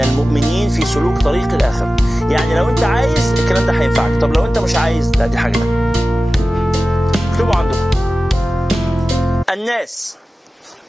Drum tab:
HH |x-x-x-x-x-x-x-x-|xxx-x-xxx-x-x-x-|x-x-x-xxx-x-x-x-|
SD |----r-------r---|----r-------r---|----o-------o---|
BD |------o-o-o-----|------o---o-----|o-----o-o-o-----|